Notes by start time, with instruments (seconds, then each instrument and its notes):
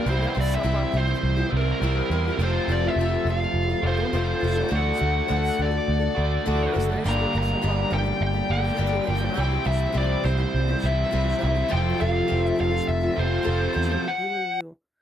0.04 picked electric bass C2, overdriven electric guitar C3 E3 G3 C4 E4, twelve-string acoustic guitar C3 G3 E4
0.08 twelve-string acoustic guitar C4 G4, lead electric guitar C5
0.35 picked electric bass C2, twelve-string acoustic guitar G3 C4 E4 G4
0.41 lead electric guitar D5
0.55 lead electric guitar E5
0.63 picked electric bass C2, twelve-string acoustic guitar C3 G3 C4 E4 G4
0.92 picked electric bass C2, twelve-string acoustic guitar G3 C4 E4 G4
0.98 lead electric guitar C5
1.07 twelve-string acoustic guitar C4 E4 G4
1.23 picked electric bass C2
1.37 twelve-string acoustic guitar C4 E4 G4
1.50 picked electric bass C2, overdriven electric guitar C3 E3 G3 C4 E4
1.57 lead electric guitar A#4
1.80 picked electric bass C2, overdriven electric guitar C3 E3 G3 C4 E4, twelve-string acoustic guitar C3 G3 C4 E4
1.84 twelve-string acoustic guitar G4
2.10 picked electric bass E2, twelve-string acoustic guitar G3 C4 E4 G4
2.28 twelve-string acoustic guitar C4 E4 G4
2.37 picked electric bass F1, overdriven electric guitar F2 C3 F3 A3 C4 F4, twelve-string acoustic guitar F3 C4 F4
2.41 twelve-string acoustic guitar A4, lead electric guitar C5
2.68 picked electric bass F1, twelve-string acoustic guitar F3 C4 F4 A4, lead electric guitar D5
2.88 lead electric guitar E5
2.96 picked electric bass F1, twelve-string acoustic guitar F3
3.00 twelve-string acoustic guitar C4 F4 A4
3.25 picked electric bass F1, twelve-string acoustic guitar F3 C4 F4
3.30 twelve-string acoustic guitar A4, lead electric guitar F5
3.42 twelve-string acoustic guitar C4 F4 A4
3.54 picked electric bass F1
3.70 twelve-string acoustic guitar C4 F4 A4
3.82 picked electric bass F1, overdriven electric guitar F2 C3 F3 A3 C4 F4
3.86 lead electric guitar C5
4.12 picked electric bass F1, overdriven electric guitar F2 C3 F3 A3 C4 F4, twelve-string acoustic guitar F3 C4 F4 A4
4.41 picked electric bass F1, twelve-string acoustic guitar F3 C4 F4 A4
4.55 twelve-string acoustic guitar C4 F4 A4
4.69 picked electric bass D2, twelve-string acoustic guitar D3 A3 D4 F#4 A4, overdriven electric guitar D3 A3 D4
4.73 overdriven electric guitar F#4, lead electric guitar F#5
4.96 twelve-string acoustic guitar A3 D4 F#4 A4
5.02 picked electric bass D2
5.28 picked electric bass D2, twelve-string acoustic guitar D3 A3 D4 F#4 A4
5.58 picked electric bass D2, twelve-string acoustic guitar A3 D4 F#4 A4
5.62 lead electric guitar D5
5.71 twelve-string acoustic guitar D4 F#4 A4
5.88 picked electric bass D2
5.99 twelve-string acoustic guitar D4 F#4 A4
6.15 picked electric bass D2, overdriven electric guitar D3 A3 D4 F#4
6.45 picked electric bass D2, overdriven electric guitar D3 A3 D4 F#4, twelve-string acoustic guitar D3 A3 D4 F#4 A4
6.74 picked electric bass F#1, twelve-string acoustic guitar A3 D4 F#4 A4
6.89 twelve-string acoustic guitar D4 F#4 A4
7.03 picked electric bass G1, overdriven electric guitar G2 D3 G3 A#3 D4 G4, twelve-string acoustic guitar G2 D3 G3 A#3 D4 G4
7.09 lead electric guitar A#5
7.33 picked electric bass G1, twelve-string acoustic guitar G3 A#3 D4 G4
7.38 lead electric guitar A#5
7.61 picked electric bass G1, twelve-string acoustic guitar G2 D3 G3 A#3 D4 G4
7.91 picked electric bass G1, twelve-string acoustic guitar G3 A#3 D4 G4, lead electric guitar G5
8.04 twelve-string acoustic guitar G3 A#3 D4 G4
8.21 picked electric bass G1, lead electric guitar G5
8.33 twelve-string acoustic guitar G3 A#3 D4 G4
8.49 picked electric bass G1, overdriven electric guitar G2 D3 G3 A#3 D4 G4, lead electric guitar G5
8.76 picked electric bass G1, twelve-string acoustic guitar G2 D3 G3 A#3 D4 G4, overdriven electric guitar G2 D3 G3 A#3
8.81 overdriven electric guitar D4 G4
9.04 twelve-string acoustic guitar G3 A#3 D4 G4
9.08 picked electric bass G1
9.21 twelve-string acoustic guitar G3 A#3 D4 G4
9.34 picked electric bass C2, twelve-string acoustic guitar C3 G3 C4 E4 G4, overdriven electric guitar C3 E3 G3
9.39 overdriven electric guitar C4 E4, lead electric guitar G5
9.64 picked electric bass C2, twelve-string acoustic guitar G3 C4 E4 G4, lead electric guitar E5
9.92 picked electric bass C2, twelve-string acoustic guitar C3 G3 C4 E4 G4
9.97 lead electric guitar D5
10.23 picked electric bass C2, twelve-string acoustic guitar G3 C4 E4 G4, lead electric guitar C5
10.38 twelve-string acoustic guitar C4 E4 G4
10.55 picked electric bass C2
10.68 twelve-string acoustic guitar C4 E4 G4
10.82 picked electric bass C2, overdriven electric guitar C3 E3 G3 C4 E4, lead electric guitar E5
11.11 picked electric bass C2, twelve-string acoustic guitar C3 G3 C4 E4 G4, overdriven electric guitar C3 E3 G3 C4 E4
11.39 twelve-string acoustic guitar G3 C4 E4 G4
11.43 picked electric bass C2
11.55 twelve-string acoustic guitar C4 E4 G4
11.68 overdriven electric guitar F2 C3 F3 A3, twelve-string acoustic guitar F3 C4 F4 A4, lead electric guitar G5
11.73 picked electric bass F1, overdriven electric guitar C4 F4
11.98 picked electric bass F1, twelve-string acoustic guitar F3 C4 F4 A4, lead electric guitar F5
12.28 twelve-string acoustic guitar F3 C4 F4 A4
12.32 picked electric bass F1
12.44 lead electric guitar E5
12.56 twelve-string acoustic guitar F3 C4 F4 A4
12.61 picked electric bass F1, lead electric guitar F5
12.71 twelve-string acoustic guitar C4 F4 A4
12.88 picked electric bass F1, lead electric guitar E5
13.01 twelve-string acoustic guitar C4 F4 A4
13.16 picked electric bass F1, overdriven electric guitar F2 C3 F3 A3 C4 F4, lead electric guitar C5
13.43 overdriven electric guitar F2 C3, twelve-string acoustic guitar F3 C4 F4 A4
13.47 picked electric bass F1, overdriven electric guitar F3 A3 C4 F4
13.73 picked electric bass E2, twelve-string acoustic guitar F3 C4 F4 A4
13.89 twelve-string acoustic guitar C4 F4 A4
14.08 lead electric guitar F#5